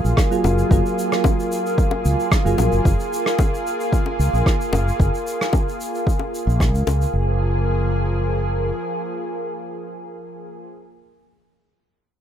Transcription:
Already playing: synth keys F#3 A#3 F4 G#4, analog synth pad A#3 F4 G#4
0.04 fretless electric bass A#1, shaker
0.17 kick, cross-stick, shaker
0.31 synth keys F#3 A#3 F4 G#4, shaker
0.44 fretless electric bass F#1, high bongo, shaker
0.58 shaker
0.70 fretless electric bass F#1, synth keys F#3 A#3 F4 G#4, kick, shaker
0.86 shaker
0.99 shaker
1.12 cross-stick, shaker
1.24 kick, high bongo, shaker
1.40 shaker
1.52 shaker
1.66 shaker
1.78 kick, shaker
1.91 high bongo
2.05 fretless electric bass C#2, shaker
2.20 shaker
2.32 kick, cross-stick, shaker
2.45 fretless electric bass F#1, synth keys F#3 A#3 F4 G#4, shaker
2.58 fretless electric bass A#1, high bongo, shaker
2.72 fretless electric bass F#1, shaker
2.85 fretless electric bass F#1, kick, shaker
3.00 shaker
3.13 shaker
3.26 cross-stick, shaker
3.39 kick, high bongo, shaker
3.55 shaker
3.67 shaker
3.80 shaker
3.93 kick, shaker
4.06 high bongo
4.19 fretless electric bass C#2, shaker
4.33 fretless electric bass A#1, shaker
4.46 kick, cross-stick, shaker
4.61 shaker
4.73 fretless electric bass F#1, high bongo, shaker
4.88 shaker
5.00 fretless electric bass F#1, kick, shaker
5.15 shaker
5.27 shaker
5.41 cross-stick, shaker
5.53 kick, high bongo, shaker
5.69 shaker
5.81 shaker
5.95 shaker
6.07 kick, shaker
6.19 high bongo
6.35 shaker
6.47 fretless electric bass A#1, shaker
6.60 kick, cross-stick, shaker
6.74 fretless electric bass C#2, shaker
6.87 fretless electric bass C#2, high bongo, shaker
7.02 shaker
7.13 fretless electric bass F#1, analog synth pad F3 A#3 G#4

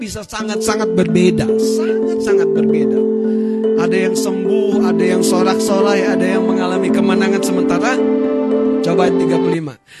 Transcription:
0.40 kalimba A3
0.55 kalimba A4
0.67 kalimba C4
0.81 kalimba A4
1.08 kalimba A3
1.49 kalimba A4
1.62 kalimba C4
1.89 kalimba A4
2.03 kalimba C4
2.29 kalimba G4
2.56 kalimba A3
2.69 kalimba A4
2.82 kalimba C4
2.97 kalimba A4
3.24 kalimba A3
3.64 kalimba A4
3.77 kalimba C4
4.06 kalimba A4
4.17 kalimba C4
4.45 kalimba G4
4.72 kalimba A3 C4, string section A3 C4 E4
5.00 kalimba A4
5.27 kalimba C4
5.41 kalimba A4
5.68 kalimba C4
5.80 kalimba A4
6.07 kalimba C4
6.34 kalimba A4
6.49 kalimba C4
6.76 kalimba G4
6.89 kalimba A3 C4, string section D4
7.16 kalimba A4
7.43 kalimba C4
7.57 kalimba A4
7.85 kalimba C4
7.98 kalimba A4
8.24 kalimba C4
8.51 kalimba A4
8.65 kalimba C4
8.93 kalimba G4
9.06 kalimba F3 C4, string section F3 A4
9.34 kalimba A4

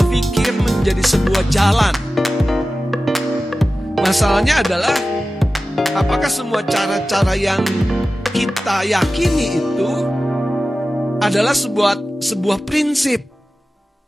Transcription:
Already playing: analog synth pad A#3 C4 A4 F5
0.00 synth pluck F4, kick, closed hi-hat
0.14 fm bass G1
0.23 open hi-hat
0.37 fm bass G1, tine electric piano G3 A#3 C4 F4 A4, closed hi-hat
0.45 clap, closed hi-hat
0.59 kick
0.68 fm bass G1, tine electric piano G3 A#3 C4 F4 A#4, open hi-hat
0.82 kick
0.90 closed hi-hat
1.04 cross-stick, clap, open hi-hat
1.13 fm bass G1, tine electric piano G3 A#3 C4 F4 A#4, open hi-hat
1.27 cross-stick
1.35 clap, closed hi-hat
1.50 fm bass G1
1.58 fm bass G2, open hi-hat
1.72 fm bass F1, closed hi-hat
1.81 analog synth pad C3 A#3 D#4 F4 D5, kick
1.95 clap
2.17 tine electric piano C4 D#4 F4 A#4 D5
2.26 clap
2.40 kick
2.48 tine electric piano C4 D#4 F4 A#4 D#5, cross-stick
2.93 cross-stick
3.07 tine electric piano C4 D#4 F4 A#4 D5
3.16 clap
3.39 analog synth pad F2 G#3 G5
3.52 cross-stick
3.61 kick
3.98 tine electric piano F4 G#4 A#4 D#5 G5
4.06 clap
4.20 kick
4.29 tine electric piano F4 G#4 A#4 D#5 G#5
4.43 kick
4.65 cross-stick, clap
4.88 tine electric piano F4 G#4 A#4 D#5 G5, cross-stick
4.96 clap
5.19 analog synth pad D#3 C#4 F#4 F5
5.42 kick
5.56 clap
5.78 tine electric piano D#4 F#4 G#4 C#5 F5
5.86 clap
6.01 kick
6.09 tine electric piano D#4 F#4 G#4 C#5 F#5
6.54 cross-stick
6.68 tine electric piano D#4 F#4 G#4 C#5 F5
6.77 clap
6.99 analog synth pad G2 A#3 C4 A4
7.14 cross-stick
7.22 kick
7.58 tine electric piano G3 A#3 C4 F4 A4
7.67 clap
7.81 kick
7.90 tine electric piano G3 A#3 C4 F4 A#4, cross-stick
8.04 kick
8.26 cross-stick, clap
8.35 tine electric piano G3 A#3 C4 F4 A#4
8.49 cross-stick
8.57 clap
9.02 analog synth pad C3 A#3 D#4 F4 G4 D5, tine electric piano C4 D#4 F4 A#4 D5, kick, snare
9.25 tine electric piano C4 D#4 F4 A#4 D5, kick, crash

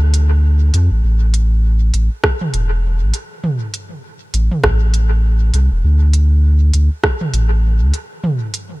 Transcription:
Already playing: sub bass D2
0.14 closed hi-hat
0.74 sub bass F2, closed hi-hat
0.91 sub bass A1
1.04 sub bass A1
1.34 closed hi-hat
1.94 sub bass A1, closed hi-hat
2.24 kick, cross-stick
2.41 mid tom
2.54 sub bass E1, closed hi-hat
3.01 sub bass A1
3.14 closed hi-hat
3.44 mid tom
3.74 closed hi-hat
4.34 sub bass A1, closed hi-hat
4.51 mid tom
4.64 sub bass A1, kick, cross-stick
4.94 closed hi-hat
5.54 sub bass C2, closed hi-hat
5.72 sub bass E1
5.84 sub bass D2
6.13 closed hi-hat
6.74 sub bass D2, closed hi-hat
7.04 kick, cross-stick
7.21 mid tom
7.33 sub bass A1, closed hi-hat
7.81 sub bass D2
7.94 closed hi-hat
8.24 mid tom
8.54 closed hi-hat

